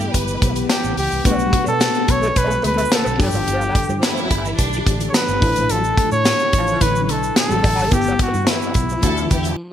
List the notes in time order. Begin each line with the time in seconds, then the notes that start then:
Already playing: G2 E3 B3 E4 G4
0.00 shaker
0.14 G1 B4, kick, closed hi-hat, shaker
0.28 shaker
0.42 B1, kick, closed hi-hat, shaker
0.56 closed hi-hat, shaker
0.69 G4, snare, closed hi-hat, tambourine, shaker
0.84 A1, shaker
0.97 C#2 G4, open hi-hat, shaker
1.12 C2, shaker
1.24 B1 B2 D3 A3 B3 D4 F#4 A4 B4, kick, closed hi-hat, shaker
1.39 shaker
1.53 kick, closed hi-hat
1.67 B2 A4, shaker
1.80 snare, closed hi-hat, tambourine, shaker
1.94 shaker
2.08 B1 C#5, kick, closed hi-hat, shaker
2.23 shaker
2.36 B1 B4, kick, closed hi-hat, shaker
2.51 shaker
2.64 D2 B4, closed hi-hat, shaker
2.78 closed hi-hat, shaker
2.92 A4, snare, closed hi-hat, tambourine, shaker
3.06 B1, shaker
3.18 G1 G2 A3 D4 G4 A4, kick, open hi-hat, shaker
3.33 G#1, shaker
3.47 G1, closed hi-hat, shaker
3.61 shaker
3.75 kick, closed hi-hat
3.89 G2, shaker
4.02 E4, snare, closed hi-hat, tambourine, shaker
4.17 shaker
4.31 G1, kick, closed hi-hat, shaker
4.45 shaker
4.58 B1 D4, kick, closed hi-hat, shaker
4.73 shaker
4.87 A1, kick, closed hi-hat, shaker
5.00 closed hi-hat, shaker
5.09 C#5
5.14 B4, snare, closed hi-hat, tambourine, shaker
5.28 G1, shaker
5.41 A1 A2 D3 D4 E4 A4, kick, open hi-hat, shaker
5.56 A#1, closed hi-hat, shaker
5.69 A1 A4, closed hi-hat, shaker
5.84 shaker
5.97 kick, closed hi-hat
6.12 A2 C#5, shaker
6.25 snare, closed hi-hat, tambourine, shaker
6.39 shaker
6.53 A1, kick, closed hi-hat, shaker
6.67 shaker
6.81 A1 B4, kick, closed hi-hat, shaker
6.96 shaker
7.04 B4
7.09 B1 A4, closed hi-hat, shaker
7.23 shaker
7.36 A4, snare, closed hi-hat, tambourine, shaker
7.51 A1, shaker
7.64 A1, kick, open hi-hat, shaker
7.79 G#1, shaker
7.91 G1 G2 B3 E4 G4, kick, closed hi-hat, shaker
8.06 shaker
8.19 F#4, kick, closed hi-hat
8.34 G2, shaker
8.47 E4, snare, closed hi-hat, tambourine, shaker
8.62 shaker
8.74 B1, kick, closed hi-hat, shaker
8.89 shaker
9.02 D2 D3 A3 D4 F#4 A4, kick, closed hi-hat, shaker
9.17 shaker
9.31 E2 G4, kick, closed hi-hat, shaker
9.45 closed hi-hat, shaker